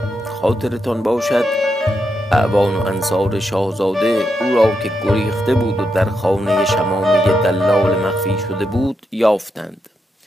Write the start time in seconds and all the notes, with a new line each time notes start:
Already playing: A#4
0.03 tabla tin, tabla ge
0.26 tabla na
0.48 tabla tin, tabla ge
0.95 tabla tin
1.19 D5
1.40 C#5, tabla tin
1.64 tabla na
1.82 D#5
1.87 D5, tabla tin, tabla ge
2.33 A#4, tabla tin, tabla ge
2.79 tabla tin, tabla ge
3.02 tabla na
3.25 tabla tin, tabla ge
3.72 tabla tin
3.95 D5
4.18 C#5, tabla tin
4.41 tabla na
4.63 D5, tabla tin, tabla ge
5.08 A#4, tabla tin, tabla ge
5.56 tabla tin, tabla ge
5.79 tabla na
6.01 tabla tin, tabla ge
6.24 tabla na
6.35 tabla ke
6.46 D#5, tabla na
6.57 D5, tabla na
6.69 A#4, tabla na, tabla ge
7.03 D#5, tabla na
7.15 D5, tabla na
7.26 A#4, tabla na, tabla ge
7.60 D#5, tabla na
7.71 D5, tabla na
7.83 A#4, tabla tin, tabla ge
8.30 tabla tin, tabla ge
8.53 tabla na
8.64 tabla ke
8.75 tabla tin, tabla ge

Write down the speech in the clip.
خاطرتان باشد اعوان و انصار شاهزاده او را که گریخته بود و در خانه شمامه دلال مخفی شده بود یافتند.